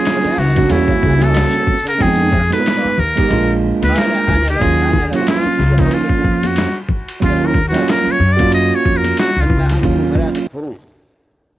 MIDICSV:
0, 0, Header, 1, 6, 480
1, 0, Start_track
1, 0, Key_signature, -6, "minor"
1, 0, Tempo, 652174
1, 1476, Time_signature, 4, 2, 24, 8
1, 7708, End_track
2, 0, Start_track
2, 0, Title_t, "Muted trumpet"
2, 0, Program_c, 0, 59
2, 0, Note_on_c, 0, 68, 94
2, 283, Note_on_c, 0, 66, 86
2, 294, Note_off_c, 0, 68, 0
2, 525, Note_on_c, 0, 64, 86
2, 536, Note_off_c, 0, 66, 0
2, 907, Note_on_c, 0, 69, 103
2, 918, Note_off_c, 0, 64, 0
2, 1379, Note_off_c, 0, 69, 0
2, 1384, Note_on_c, 0, 70, 100
2, 1486, Note_on_c, 0, 68, 105
2, 1498, Note_off_c, 0, 70, 0
2, 1858, Note_off_c, 0, 68, 0
2, 1862, Note_on_c, 0, 71, 108
2, 2204, Note_on_c, 0, 70, 106
2, 2215, Note_off_c, 0, 71, 0
2, 2615, Note_off_c, 0, 70, 0
2, 2823, Note_on_c, 0, 71, 98
2, 2931, Note_on_c, 0, 70, 105
2, 2942, Note_off_c, 0, 71, 0
2, 3303, Note_off_c, 0, 70, 0
2, 3309, Note_on_c, 0, 68, 101
2, 3753, Note_off_c, 0, 68, 0
2, 3792, Note_on_c, 0, 66, 84
2, 3878, Note_off_c, 0, 66, 0
2, 3892, Note_on_c, 0, 65, 92
2, 4267, Note_on_c, 0, 63, 78
2, 4278, Note_off_c, 0, 65, 0
2, 4368, Note_on_c, 0, 65, 89
2, 4379, Note_off_c, 0, 63, 0
2, 4757, Note_on_c, 0, 66, 77
2, 4768, Note_off_c, 0, 65, 0
2, 4986, Note_off_c, 0, 66, 0
2, 5331, Note_on_c, 0, 65, 90
2, 5492, Note_on_c, 0, 70, 87
2, 5503, Note_off_c, 0, 65, 0
2, 5644, Note_off_c, 0, 70, 0
2, 5655, Note_on_c, 0, 66, 86
2, 5813, Note_on_c, 0, 70, 96
2, 5824, Note_off_c, 0, 66, 0
2, 5970, Note_on_c, 0, 73, 89
2, 5981, Note_off_c, 0, 70, 0
2, 6125, Note_on_c, 0, 74, 98
2, 6136, Note_off_c, 0, 73, 0
2, 6281, Note_off_c, 0, 74, 0
2, 6286, Note_on_c, 0, 75, 101
2, 6442, Note_on_c, 0, 73, 100
2, 6453, Note_off_c, 0, 75, 0
2, 6600, Note_on_c, 0, 70, 88
2, 6611, Note_off_c, 0, 73, 0
2, 6758, Note_off_c, 0, 70, 0
2, 6765, Note_on_c, 0, 66, 94
2, 6920, Note_on_c, 0, 65, 80
2, 6931, Note_off_c, 0, 66, 0
2, 7158, Note_off_c, 0, 65, 0
2, 7708, End_track
3, 0, Start_track
3, 0, Title_t, "Tine electric piano"
3, 0, Program_c, 1, 4
3, 0, Note_on_c, 1, 54, 70
3, 0, Note_on_c, 1, 58, 62
3, 0, Note_on_c, 1, 61, 64
3, 0, Note_on_c, 1, 65, 81
3, 250, Note_off_c, 1, 54, 0
3, 254, Note_off_c, 1, 58, 0
3, 259, Note_off_c, 1, 61, 0
3, 262, Note_off_c, 1, 65, 0
3, 404, Note_on_c, 1, 54, 70
3, 410, Note_on_c, 1, 58, 64
3, 422, Note_on_c, 1, 61, 66
3, 430, Note_on_c, 1, 66, 79
3, 500, Note_off_c, 1, 58, 0
3, 501, Note_on_c, 1, 55, 72
3, 509, Note_off_c, 1, 61, 0
3, 509, Note_on_c, 1, 58, 68
3, 510, Note_off_c, 1, 54, 0
3, 517, Note_on_c, 1, 61, 71
3, 519, Note_off_c, 1, 66, 0
3, 528, Note_on_c, 1, 66, 76
3, 1285, Note_off_c, 1, 55, 0
3, 1289, Note_off_c, 1, 58, 0
3, 1293, Note_off_c, 1, 61, 0
3, 1298, Note_off_c, 1, 66, 0
3, 1459, Note_on_c, 1, 56, 77
3, 1468, Note_on_c, 1, 59, 70
3, 1476, Note_on_c, 1, 63, 65
3, 1485, Note_on_c, 1, 79, 84
3, 1723, Note_off_c, 1, 56, 0
3, 1728, Note_off_c, 1, 59, 0
3, 1732, Note_off_c, 1, 63, 0
3, 1736, Note_off_c, 1, 79, 0
3, 1840, Note_on_c, 1, 56, 69
3, 1849, Note_on_c, 1, 59, 65
3, 1860, Note_on_c, 1, 63, 66
3, 1867, Note_on_c, 1, 69, 62
3, 1901, Note_off_c, 1, 69, 0
3, 1916, Note_on_c, 1, 71, 75
3, 2170, Note_off_c, 1, 56, 0
3, 2175, Note_off_c, 1, 59, 0
3, 2180, Note_off_c, 1, 63, 0
3, 2208, Note_off_c, 1, 71, 0
3, 2322, Note_on_c, 1, 56, 72
3, 2332, Note_on_c, 1, 59, 63
3, 2339, Note_on_c, 1, 63, 68
3, 2349, Note_on_c, 1, 67, 78
3, 2410, Note_off_c, 1, 56, 0
3, 2419, Note_on_c, 1, 56, 74
3, 2428, Note_on_c, 1, 58, 70
3, 2434, Note_off_c, 1, 59, 0
3, 2438, Note_off_c, 1, 63, 0
3, 2438, Note_on_c, 1, 62, 67
3, 2443, Note_off_c, 1, 67, 0
3, 2446, Note_on_c, 1, 65, 82
3, 3204, Note_off_c, 1, 56, 0
3, 3208, Note_off_c, 1, 58, 0
3, 3213, Note_off_c, 1, 62, 0
3, 3217, Note_off_c, 1, 65, 0
3, 3382, Note_on_c, 1, 54, 75
3, 3389, Note_on_c, 1, 58, 69
3, 3399, Note_on_c, 1, 61, 70
3, 3408, Note_on_c, 1, 65, 81
3, 3645, Note_off_c, 1, 54, 0
3, 3648, Note_off_c, 1, 58, 0
3, 3654, Note_off_c, 1, 61, 0
3, 3658, Note_off_c, 1, 65, 0
3, 3763, Note_on_c, 1, 54, 72
3, 3773, Note_on_c, 1, 58, 66
3, 3782, Note_on_c, 1, 61, 67
3, 3789, Note_on_c, 1, 64, 63
3, 3822, Note_off_c, 1, 64, 0
3, 3837, Note_on_c, 1, 65, 81
3, 4092, Note_off_c, 1, 54, 0
3, 4097, Note_off_c, 1, 58, 0
3, 4101, Note_off_c, 1, 61, 0
3, 4129, Note_off_c, 1, 65, 0
3, 4242, Note_on_c, 1, 53, 71
3, 4251, Note_on_c, 1, 58, 70
3, 4259, Note_on_c, 1, 61, 65
3, 4267, Note_on_c, 1, 65, 79
3, 4918, Note_off_c, 1, 53, 0
3, 4922, Note_off_c, 1, 58, 0
3, 4926, Note_off_c, 1, 61, 0
3, 4931, Note_off_c, 1, 65, 0
3, 5302, Note_on_c, 1, 54, 77
3, 5308, Note_on_c, 1, 58, 70
3, 5318, Note_on_c, 1, 61, 70
3, 5327, Note_on_c, 1, 65, 83
3, 5565, Note_off_c, 1, 54, 0
3, 5568, Note_off_c, 1, 58, 0
3, 5573, Note_off_c, 1, 61, 0
3, 5577, Note_off_c, 1, 65, 0
3, 5680, Note_on_c, 1, 54, 74
3, 5689, Note_on_c, 1, 58, 65
3, 5699, Note_on_c, 1, 61, 68
3, 5707, Note_on_c, 1, 65, 84
3, 6010, Note_off_c, 1, 54, 0
3, 6015, Note_off_c, 1, 58, 0
3, 6019, Note_off_c, 1, 61, 0
3, 6023, Note_off_c, 1, 65, 0
3, 6159, Note_on_c, 1, 66, 74
3, 6169, Note_on_c, 1, 58, 69
3, 6178, Note_on_c, 1, 61, 70
3, 6187, Note_on_c, 1, 65, 81
3, 6836, Note_off_c, 1, 66, 0
3, 6841, Note_off_c, 1, 58, 0
3, 6846, Note_off_c, 1, 61, 0
3, 6850, Note_off_c, 1, 65, 0
3, 7222, Note_on_c, 1, 54, 69
3, 7231, Note_on_c, 1, 58, 69
3, 7240, Note_on_c, 1, 61, 67
3, 7250, Note_on_c, 1, 65, 79
3, 7708, Note_off_c, 1, 54, 0
3, 7708, Note_off_c, 1, 58, 0
3, 7708, Note_off_c, 1, 61, 0
3, 7708, Note_off_c, 1, 65, 0
3, 7708, End_track
4, 0, Start_track
4, 0, Title_t, "Upright bass"
4, 0, Program_c, 2, 32
4, 273, Note_on_c, 2, 37, 85
4, 456, Note_off_c, 2, 37, 0
4, 513, Note_on_c, 2, 40, 97
4, 696, Note_off_c, 2, 40, 0
4, 757, Note_on_c, 2, 37, 91
4, 1045, Note_off_c, 2, 37, 0
4, 1475, Note_on_c, 2, 41, 99
4, 1839, Note_off_c, 2, 41, 0
4, 2190, Note_on_c, 2, 39, 88
4, 2374, Note_off_c, 2, 39, 0
4, 2431, Note_on_c, 2, 34, 98
4, 2721, Note_off_c, 2, 34, 0
4, 2809, Note_on_c, 2, 38, 79
4, 2887, Note_off_c, 2, 38, 0
4, 3148, Note_on_c, 2, 38, 95
4, 3333, Note_off_c, 2, 38, 0
4, 3394, Note_on_c, 2, 39, 103
4, 3759, Note_off_c, 2, 39, 0
4, 4113, Note_on_c, 2, 37, 97
4, 4296, Note_off_c, 2, 37, 0
4, 4596, Note_on_c, 2, 41, 88
4, 4884, Note_off_c, 2, 41, 0
4, 5314, Note_on_c, 2, 39, 106
4, 5679, Note_off_c, 2, 39, 0
4, 6032, Note_on_c, 2, 42, 91
4, 6397, Note_off_c, 2, 42, 0
4, 6518, Note_on_c, 2, 41, 92
4, 6699, Note_off_c, 2, 41, 0
4, 6892, Note_on_c, 2, 37, 80
4, 6970, Note_off_c, 2, 37, 0
4, 6990, Note_on_c, 2, 37, 85
4, 7174, Note_off_c, 2, 37, 0
4, 7236, Note_on_c, 2, 39, 99
4, 7524, Note_off_c, 2, 39, 0
4, 7708, End_track
5, 0, Start_track
5, 0, Title_t, "Muted upright bass strokes"
5, 171, Note_on_c, 9, 29, 40
5, 245, Note_off_c, 9, 29, 0
5, 2091, Note_on_c, 9, 29, 44
5, 2165, Note_off_c, 9, 29, 0
5, 4010, Note_on_c, 9, 29, 42
5, 4084, Note_off_c, 9, 29, 0
5, 5930, Note_on_c, 9, 29, 43
5, 6003, Note_off_c, 9, 29, 0
5, 7708, End_track
6, 0, Start_track
6, 0, Title_t, "Drums"
6, 38, Note_on_c, 9, 44, 49
6, 38, Note_on_c, 9, 51, 64
6, 43, Note_on_c, 9, 82, 61
6, 50, Note_on_c, 9, 38, 100
6, 112, Note_off_c, 9, 44, 0
6, 112, Note_off_c, 9, 51, 0
6, 116, Note_off_c, 9, 82, 0
6, 123, Note_off_c, 9, 38, 0
6, 183, Note_on_c, 9, 82, 47
6, 257, Note_off_c, 9, 82, 0
6, 275, Note_on_c, 9, 64, 55
6, 275, Note_on_c, 9, 82, 41
6, 283, Note_on_c, 9, 38, 34
6, 349, Note_off_c, 9, 64, 0
6, 349, Note_off_c, 9, 82, 0
6, 356, Note_off_c, 9, 38, 0
6, 414, Note_on_c, 9, 51, 56
6, 421, Note_on_c, 9, 63, 50
6, 421, Note_on_c, 9, 82, 47
6, 422, Note_on_c, 9, 36, 98
6, 434, Note_on_c, 9, 38, 34
6, 488, Note_off_c, 9, 51, 0
6, 495, Note_off_c, 9, 63, 0
6, 495, Note_off_c, 9, 82, 0
6, 496, Note_off_c, 9, 36, 0
6, 507, Note_off_c, 9, 38, 0
6, 509, Note_on_c, 9, 82, 54
6, 512, Note_on_c, 9, 51, 62
6, 582, Note_off_c, 9, 82, 0
6, 585, Note_off_c, 9, 51, 0
6, 646, Note_on_c, 9, 36, 97
6, 656, Note_on_c, 9, 82, 44
6, 720, Note_off_c, 9, 36, 0
6, 730, Note_off_c, 9, 82, 0
6, 758, Note_on_c, 9, 36, 86
6, 758, Note_on_c, 9, 82, 46
6, 831, Note_off_c, 9, 36, 0
6, 831, Note_off_c, 9, 82, 0
6, 895, Note_on_c, 9, 51, 58
6, 895, Note_on_c, 9, 63, 62
6, 895, Note_on_c, 9, 82, 45
6, 968, Note_off_c, 9, 63, 0
6, 968, Note_off_c, 9, 82, 0
6, 969, Note_off_c, 9, 51, 0
6, 988, Note_on_c, 9, 44, 45
6, 988, Note_on_c, 9, 51, 63
6, 1000, Note_on_c, 9, 82, 71
6, 1006, Note_on_c, 9, 38, 107
6, 1062, Note_off_c, 9, 44, 0
6, 1062, Note_off_c, 9, 51, 0
6, 1073, Note_off_c, 9, 82, 0
6, 1080, Note_off_c, 9, 38, 0
6, 1137, Note_on_c, 9, 82, 44
6, 1210, Note_off_c, 9, 82, 0
6, 1230, Note_on_c, 9, 36, 86
6, 1237, Note_on_c, 9, 64, 56
6, 1237, Note_on_c, 9, 82, 40
6, 1303, Note_off_c, 9, 36, 0
6, 1311, Note_off_c, 9, 64, 0
6, 1311, Note_off_c, 9, 82, 0
6, 1375, Note_on_c, 9, 51, 57
6, 1382, Note_on_c, 9, 82, 41
6, 1448, Note_off_c, 9, 51, 0
6, 1456, Note_off_c, 9, 82, 0
6, 1469, Note_on_c, 9, 82, 63
6, 1476, Note_on_c, 9, 36, 105
6, 1477, Note_on_c, 9, 51, 71
6, 1543, Note_off_c, 9, 82, 0
6, 1550, Note_off_c, 9, 36, 0
6, 1550, Note_off_c, 9, 51, 0
6, 1611, Note_on_c, 9, 82, 48
6, 1685, Note_off_c, 9, 82, 0
6, 1712, Note_on_c, 9, 36, 88
6, 1712, Note_on_c, 9, 64, 65
6, 1712, Note_on_c, 9, 82, 44
6, 1785, Note_off_c, 9, 64, 0
6, 1785, Note_off_c, 9, 82, 0
6, 1786, Note_off_c, 9, 36, 0
6, 1853, Note_on_c, 9, 82, 51
6, 1856, Note_on_c, 9, 51, 58
6, 1927, Note_off_c, 9, 82, 0
6, 1930, Note_off_c, 9, 51, 0
6, 1957, Note_on_c, 9, 44, 48
6, 1957, Note_on_c, 9, 51, 64
6, 1957, Note_on_c, 9, 82, 61
6, 1968, Note_on_c, 9, 38, 97
6, 2030, Note_off_c, 9, 82, 0
6, 2031, Note_off_c, 9, 44, 0
6, 2031, Note_off_c, 9, 51, 0
6, 2042, Note_off_c, 9, 38, 0
6, 2097, Note_on_c, 9, 82, 47
6, 2171, Note_off_c, 9, 82, 0
6, 2194, Note_on_c, 9, 64, 58
6, 2194, Note_on_c, 9, 82, 42
6, 2268, Note_off_c, 9, 64, 0
6, 2268, Note_off_c, 9, 82, 0
6, 2334, Note_on_c, 9, 51, 61
6, 2339, Note_on_c, 9, 63, 49
6, 2339, Note_on_c, 9, 82, 52
6, 2343, Note_on_c, 9, 36, 97
6, 2354, Note_on_c, 9, 38, 34
6, 2408, Note_off_c, 9, 51, 0
6, 2412, Note_off_c, 9, 63, 0
6, 2412, Note_off_c, 9, 82, 0
6, 2416, Note_off_c, 9, 36, 0
6, 2427, Note_off_c, 9, 38, 0
6, 2429, Note_on_c, 9, 82, 62
6, 2432, Note_on_c, 9, 51, 64
6, 2502, Note_off_c, 9, 82, 0
6, 2506, Note_off_c, 9, 51, 0
6, 2578, Note_on_c, 9, 82, 46
6, 2652, Note_off_c, 9, 82, 0
6, 2679, Note_on_c, 9, 82, 48
6, 2753, Note_off_c, 9, 82, 0
6, 2816, Note_on_c, 9, 51, 60
6, 2816, Note_on_c, 9, 63, 62
6, 2816, Note_on_c, 9, 82, 45
6, 2890, Note_off_c, 9, 51, 0
6, 2890, Note_off_c, 9, 63, 0
6, 2890, Note_off_c, 9, 82, 0
6, 2910, Note_on_c, 9, 44, 44
6, 2910, Note_on_c, 9, 51, 63
6, 2921, Note_on_c, 9, 82, 71
6, 2928, Note_on_c, 9, 38, 102
6, 2984, Note_off_c, 9, 44, 0
6, 2984, Note_off_c, 9, 51, 0
6, 2995, Note_off_c, 9, 82, 0
6, 3002, Note_off_c, 9, 38, 0
6, 3058, Note_on_c, 9, 82, 44
6, 3132, Note_off_c, 9, 82, 0
6, 3149, Note_on_c, 9, 36, 88
6, 3158, Note_on_c, 9, 64, 56
6, 3158, Note_on_c, 9, 82, 42
6, 3223, Note_off_c, 9, 36, 0
6, 3232, Note_off_c, 9, 64, 0
6, 3232, Note_off_c, 9, 82, 0
6, 3295, Note_on_c, 9, 51, 59
6, 3302, Note_on_c, 9, 82, 42
6, 3368, Note_off_c, 9, 51, 0
6, 3376, Note_off_c, 9, 82, 0
6, 3394, Note_on_c, 9, 82, 63
6, 3395, Note_on_c, 9, 36, 120
6, 3397, Note_on_c, 9, 51, 73
6, 3467, Note_off_c, 9, 82, 0
6, 3469, Note_off_c, 9, 36, 0
6, 3470, Note_off_c, 9, 51, 0
6, 3538, Note_on_c, 9, 82, 48
6, 3612, Note_off_c, 9, 82, 0
6, 3631, Note_on_c, 9, 36, 84
6, 3636, Note_on_c, 9, 64, 62
6, 3636, Note_on_c, 9, 82, 45
6, 3704, Note_off_c, 9, 36, 0
6, 3710, Note_off_c, 9, 64, 0
6, 3710, Note_off_c, 9, 82, 0
6, 3774, Note_on_c, 9, 51, 59
6, 3777, Note_on_c, 9, 82, 51
6, 3848, Note_off_c, 9, 51, 0
6, 3851, Note_off_c, 9, 82, 0
6, 3876, Note_on_c, 9, 44, 50
6, 3876, Note_on_c, 9, 51, 65
6, 3880, Note_on_c, 9, 82, 63
6, 3887, Note_on_c, 9, 38, 100
6, 3949, Note_off_c, 9, 44, 0
6, 3949, Note_off_c, 9, 51, 0
6, 3953, Note_off_c, 9, 82, 0
6, 3960, Note_off_c, 9, 38, 0
6, 4022, Note_on_c, 9, 82, 46
6, 4095, Note_off_c, 9, 82, 0
6, 4116, Note_on_c, 9, 64, 57
6, 4116, Note_on_c, 9, 82, 40
6, 4120, Note_on_c, 9, 38, 35
6, 4189, Note_off_c, 9, 64, 0
6, 4189, Note_off_c, 9, 82, 0
6, 4193, Note_off_c, 9, 38, 0
6, 4252, Note_on_c, 9, 51, 60
6, 4260, Note_on_c, 9, 36, 99
6, 4264, Note_on_c, 9, 63, 49
6, 4264, Note_on_c, 9, 82, 50
6, 4272, Note_on_c, 9, 38, 34
6, 4326, Note_off_c, 9, 51, 0
6, 4334, Note_off_c, 9, 36, 0
6, 4338, Note_off_c, 9, 63, 0
6, 4338, Note_off_c, 9, 82, 0
6, 4345, Note_off_c, 9, 38, 0
6, 4348, Note_on_c, 9, 51, 67
6, 4350, Note_on_c, 9, 82, 59
6, 4422, Note_off_c, 9, 51, 0
6, 4424, Note_off_c, 9, 82, 0
6, 4485, Note_on_c, 9, 36, 100
6, 4499, Note_on_c, 9, 82, 46
6, 4558, Note_off_c, 9, 36, 0
6, 4573, Note_off_c, 9, 82, 0
6, 4596, Note_on_c, 9, 36, 93
6, 4603, Note_on_c, 9, 82, 49
6, 4670, Note_off_c, 9, 36, 0
6, 4676, Note_off_c, 9, 82, 0
6, 4734, Note_on_c, 9, 51, 59
6, 4738, Note_on_c, 9, 63, 61
6, 4738, Note_on_c, 9, 82, 46
6, 4808, Note_off_c, 9, 51, 0
6, 4811, Note_off_c, 9, 63, 0
6, 4811, Note_off_c, 9, 82, 0
6, 4827, Note_on_c, 9, 44, 48
6, 4827, Note_on_c, 9, 51, 66
6, 4842, Note_on_c, 9, 82, 72
6, 4845, Note_on_c, 9, 38, 108
6, 4901, Note_off_c, 9, 44, 0
6, 4901, Note_off_c, 9, 51, 0
6, 4915, Note_off_c, 9, 82, 0
6, 4919, Note_off_c, 9, 38, 0
6, 4978, Note_on_c, 9, 82, 46
6, 5051, Note_off_c, 9, 82, 0
6, 5068, Note_on_c, 9, 36, 85
6, 5077, Note_on_c, 9, 64, 61
6, 5077, Note_on_c, 9, 82, 42
6, 5142, Note_off_c, 9, 36, 0
6, 5150, Note_off_c, 9, 64, 0
6, 5150, Note_off_c, 9, 82, 0
6, 5214, Note_on_c, 9, 51, 62
6, 5223, Note_on_c, 9, 82, 44
6, 5288, Note_off_c, 9, 51, 0
6, 5296, Note_off_c, 9, 82, 0
6, 5313, Note_on_c, 9, 82, 68
6, 5315, Note_on_c, 9, 36, 112
6, 5315, Note_on_c, 9, 51, 68
6, 5387, Note_off_c, 9, 82, 0
6, 5388, Note_off_c, 9, 36, 0
6, 5389, Note_off_c, 9, 51, 0
6, 5454, Note_on_c, 9, 82, 49
6, 5528, Note_off_c, 9, 82, 0
6, 5551, Note_on_c, 9, 36, 96
6, 5557, Note_on_c, 9, 64, 63
6, 5557, Note_on_c, 9, 82, 45
6, 5625, Note_off_c, 9, 36, 0
6, 5630, Note_off_c, 9, 64, 0
6, 5630, Note_off_c, 9, 82, 0
6, 5696, Note_on_c, 9, 82, 53
6, 5698, Note_on_c, 9, 51, 61
6, 5703, Note_on_c, 9, 38, 35
6, 5770, Note_off_c, 9, 82, 0
6, 5772, Note_off_c, 9, 51, 0
6, 5777, Note_off_c, 9, 38, 0
6, 5799, Note_on_c, 9, 44, 52
6, 5799, Note_on_c, 9, 51, 73
6, 5799, Note_on_c, 9, 82, 65
6, 5810, Note_on_c, 9, 38, 105
6, 5872, Note_off_c, 9, 82, 0
6, 5873, Note_off_c, 9, 44, 0
6, 5873, Note_off_c, 9, 51, 0
6, 5884, Note_off_c, 9, 38, 0
6, 5939, Note_on_c, 9, 82, 50
6, 6013, Note_off_c, 9, 82, 0
6, 6033, Note_on_c, 9, 64, 59
6, 6033, Note_on_c, 9, 82, 43
6, 6106, Note_off_c, 9, 64, 0
6, 6106, Note_off_c, 9, 82, 0
6, 6175, Note_on_c, 9, 51, 57
6, 6179, Note_on_c, 9, 63, 52
6, 6179, Note_on_c, 9, 82, 49
6, 6182, Note_on_c, 9, 36, 98
6, 6195, Note_on_c, 9, 38, 33
6, 6249, Note_off_c, 9, 51, 0
6, 6252, Note_off_c, 9, 63, 0
6, 6252, Note_off_c, 9, 82, 0
6, 6256, Note_off_c, 9, 36, 0
6, 6265, Note_on_c, 9, 82, 62
6, 6268, Note_off_c, 9, 38, 0
6, 6271, Note_on_c, 9, 51, 62
6, 6339, Note_off_c, 9, 82, 0
6, 6345, Note_off_c, 9, 51, 0
6, 6414, Note_on_c, 9, 82, 47
6, 6488, Note_off_c, 9, 82, 0
6, 6515, Note_on_c, 9, 82, 51
6, 6517, Note_on_c, 9, 36, 97
6, 6588, Note_off_c, 9, 82, 0
6, 6591, Note_off_c, 9, 36, 0
6, 6654, Note_on_c, 9, 63, 65
6, 6654, Note_on_c, 9, 82, 45
6, 6656, Note_on_c, 9, 51, 62
6, 6728, Note_off_c, 9, 63, 0
6, 6728, Note_off_c, 9, 82, 0
6, 6730, Note_off_c, 9, 51, 0
6, 6749, Note_on_c, 9, 44, 46
6, 6749, Note_on_c, 9, 51, 65
6, 6760, Note_on_c, 9, 82, 73
6, 6767, Note_on_c, 9, 38, 105
6, 6823, Note_off_c, 9, 44, 0
6, 6823, Note_off_c, 9, 51, 0
6, 6834, Note_off_c, 9, 82, 0
6, 6841, Note_off_c, 9, 38, 0
6, 6894, Note_on_c, 9, 82, 46
6, 6968, Note_off_c, 9, 82, 0
6, 6991, Note_on_c, 9, 36, 87
6, 6994, Note_on_c, 9, 64, 59
6, 6994, Note_on_c, 9, 82, 41
6, 7064, Note_off_c, 9, 36, 0
6, 7068, Note_off_c, 9, 64, 0
6, 7068, Note_off_c, 9, 82, 0
6, 7135, Note_on_c, 9, 51, 62
6, 7144, Note_on_c, 9, 82, 44
6, 7149, Note_on_c, 9, 38, 37
6, 7209, Note_off_c, 9, 51, 0
6, 7217, Note_off_c, 9, 82, 0
6, 7222, Note_off_c, 9, 38, 0
6, 7232, Note_on_c, 9, 82, 61
6, 7236, Note_on_c, 9, 36, 115
6, 7236, Note_on_c, 9, 51, 68
6, 7305, Note_off_c, 9, 82, 0
6, 7310, Note_off_c, 9, 36, 0
6, 7310, Note_off_c, 9, 51, 0
6, 7376, Note_on_c, 9, 82, 48
6, 7450, Note_off_c, 9, 82, 0
6, 7473, Note_on_c, 9, 36, 89
6, 7478, Note_on_c, 9, 82, 46
6, 7546, Note_off_c, 9, 36, 0
6, 7552, Note_off_c, 9, 82, 0
6, 7617, Note_on_c, 9, 51, 59
6, 7617, Note_on_c, 9, 82, 52
6, 7690, Note_off_c, 9, 51, 0
6, 7691, Note_off_c, 9, 82, 0
6, 7708, End_track
0, 0, End_of_file